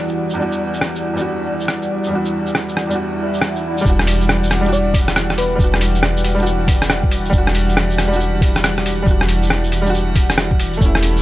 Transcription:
0.00 0.34 E2 medium
0.00 3.84 E3 medium
0.00 0.37 G3 medium
0.00 11.22 G3 medium
0.00 0.39 D4 medium
0.00 10.81 E4 medium
0.00 0.42 F#4 medium
0.00 10.81 D5 medium
0.00 11.22 F#5 medium
0.09 shaker soft
0.30 1.12 E2 medium
0.30 shaker medium
0.37 1.13 G3 medium
0.37 1.14 D4 medium
0.42 1.16 F#4 medium
0.52 shaker soft
0.74 shaker medium
0.81 cross-stick loud
0.95 shaker soft
1.13 2.05 E2 medium
1.13 2.08 G3 medium
1.13 shaker medium
1.19 2.11 D4 medium
1.19 2.12 F#4 medium
1.60 shaker soft
1.68 cross-stick loud
1.82 shaker soft
2.04 2.85 E2 medium
2.04 shaker medium
2.10 2.87 G3 medium
2.10 2.88 D4 medium
2.15 2.89 F#4 medium
2.25 shaker soft
2.47 shaker soft
2.55 cross-stick loud
2.69 shaker soft
2.77 cross-stick medium
2.87 3.82 E2 medium
2.87 3.80 G3 medium
2.87 shaker soft
2.92 3.84 D4 medium
2.92 3.86 F#4 medium
2.98 swell medium
3.34 shaker soft
3.42 cross-stick loud
3.56 shaker soft
3.77 4.59 G3 loud
3.77 shaker soft
3.85 5.58 E1 medium
3.85 11.22 E3 medium
3.85 4.61 D4 medium
3.85 11.22 G4 medium
3.85 11.22 F#5 medium
3.85 kick loud
3.85 shaker medium
3.89 4.63 F#4 loud
3.99 cross-stick medium
4.07 open hi-hat medium
4.21 shaker medium
4.29 cross-stick loud
4.43 shaker medium
4.51 cross-stick medium
4.51 open hi-hat medium
4.61 5.54 G3 medium
4.65 5.58 D4 medium
4.65 5.60 F#4 loud
4.65 shaker soft
4.73 4.96 D5 medium
4.73 shaker medium
4.94 kick loud
4.94 open hi-hat medium
5.08 cross-stick medium
5.08 shaker medium
5.16 cross-stick loud
5.16 shaker medium
5.30 cross-stick medium
5.38 6.00 B4 medium
5.38 open hi-hat medium
5.56 7.32 E1 medium
5.56 6.33 G3 medium
5.56 6.35 D4 medium
5.56 kick loud
5.60 6.37 F#4 loud
5.60 shaker medium
5.74 cross-stick medium
5.81 open hi-hat medium
5.95 shaker medium
6.03 cross-stick loud
6.17 shaker medium
6.24 open hi-hat medium
6.35 7.28 G3 medium
6.39 7.32 D4 medium
6.39 shaker soft
6.43 7.34 F#4 loud
6.43 shaker medium
6.68 kick loud
6.68 open hi-hat medium
6.82 cross-stick medium
6.82 shaker medium
6.90 cross-stick loud
6.90 shaker medium
7.03 kick loud
7.11 open hi-hat medium
7.26 shaker soft
7.30 9.05 E1 medium
7.30 8.06 G3 loud
7.30 kick loud
7.30 shaker medium
7.34 8.09 D4 medium
7.38 8.11 F#4 loud
7.47 cross-stick medium
7.55 open hi-hat medium
7.69 shaker medium
7.77 cross-stick loud
7.91 shaker medium
7.98 cross-stick medium
7.98 open hi-hat medium
8.08 9.01 G3 medium
8.08 9.05 D4 medium
8.12 9.07 F#4 loud
8.12 shaker soft
8.20 shaker medium
8.41 kick loud
8.41 open hi-hat medium
8.56 cross-stick medium
8.56 shaker medium
8.64 cross-stick loud
8.64 shaker medium
8.78 cross-stick medium
8.86 open hi-hat medium
9.02 9.80 G3 medium
9.06 10.79 E1 medium
9.06 9.83 D4 medium
9.06 kick loud
9.06 shaker medium
9.11 9.85 F#4 medium
9.21 cross-stick medium
9.29 open hi-hat medium
9.43 shaker medium
9.50 cross-stick loud
9.64 shaker medium
9.72 open hi-hat medium
9.82 10.77 G3 medium
9.86 10.79 D4 medium
9.86 10.81 F#4 loud
9.86 shaker soft
9.94 shaker medium
10.16 kick loud
10.16 open hi-hat medium
10.30 cross-stick medium
10.30 shaker medium
10.38 cross-stick loud
10.38 shaker medium
10.51 kick loud
10.60 open hi-hat medium
10.74 11.22 A3 medium
10.74 shaker soft
10.81 11.22 E1 medium
10.81 11.22 C#4 medium
10.81 kick loud
10.81 shaker medium
10.86 11.22 E4 loud
10.95 cross-stick medium
11.02 11.22 E4 medium
11.02 open hi-hat medium
11.17 shaker medium

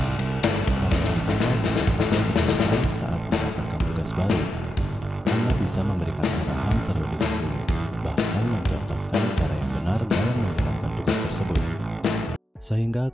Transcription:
0.00 0.14 C2 loud
0.19 0.38 C2 loud
0.19 ride medium
0.43 0.62 G1 medium
0.43 snare loud
0.43 ride loud
0.67 0.92 C2 medium
0.67 kick medium
0.67 ride medium
0.92 1.10 A1 medium
0.92 kick loud
0.92 snare medium
1.04 snare soft
1.15 1.34 A1 loud
1.28 snare medium
1.39 1.77 A1 medium
1.39 snare medium
1.64 snare medium
1.76 snare medium
1.87 2.06 A1 loud
1.87 kick loud
2.00 snare medium
2.12 2.30 A1 loud
2.12 snare medium
2.35 2.54 E1 medium
2.35 snare loud
2.48 snare medium
2.59 2.78 A1 medium
2.59 snare loud
2.72 snare medium
2.83 3.00 A1 medium
2.83 kick medium
2.83 open hi-hat soft
3.08 3.24 A1 medium
3.31 3.48 A2 medium
3.31 snare medium
3.31 open hi-hat soft
3.56 3.72 A1 medium
3.80 3.96 E2 medium
3.80 kick medium
3.80 open hi-hat soft
4.04 4.21 A1 medium
4.28 4.45 A1 medium
4.28 snare loud
4.28 open hi-hat soft
4.53 4.69 E1 medium
4.77 4.94 G1 medium
4.77 kick medium
4.77 open hi-hat soft
5.01 5.17 G1 medium
5.25 5.51 G2 medium
5.25 snare medium
5.25 open hi-hat soft
5.50 5.66 F#1 medium
5.50 kick loud
5.73 5.90 C2 medium
5.73 open hi-hat soft
5.98 6.14 F#1 medium
6.23 6.39 F#1 medium
6.23 snare loud
6.23 open hi-hat soft
6.47 6.72 C2 medium
6.71 6.88 A1 medium
6.71 kick medium
6.71 open hi-hat soft
6.95 7.11 A1 medium
7.19 7.35 A2 medium
7.19 snare medium
7.19 open hi-hat soft
7.44 7.60 A1 medium
7.68 7.84 E2 medium
7.68 kick loud
7.68 open hi-hat soft
7.92 8.09 A1 medium
8.17 8.33 A1 medium
8.17 snare loud
8.17 open hi-hat medium
8.41 8.57 A1 medium
8.65 8.81 G1 medium
8.65 kick medium
8.65 open hi-hat soft
8.89 9.05 G1 medium
9.13 9.30 G2 medium
9.13 snare medium
9.13 open hi-hat soft
9.37 9.54 F#1 medium
9.37 kick medium
9.61 9.78 C2 medium
9.61 open hi-hat soft
9.86 10.02 F#1 medium
10.10 10.26 F#1 medium
10.10 snare loud
10.10 open hi-hat soft
10.35 10.51 G1 medium
10.58 10.75 A1 medium
10.58 kick loud
10.58 open hi-hat soft
10.83 10.99 A1 medium
11.07 11.23 A2 medium
11.07 snare loud
11.07 open hi-hat soft
11.31 11.47 A1 medium
11.55 11.71 E2 medium
11.55 kick loud
11.55 open hi-hat soft
11.79 11.95 A1 medium
12.03 12.20 A1 medium
12.03 snare loud
12.03 open hi-hat medium
12.27 12.36 E1 medium

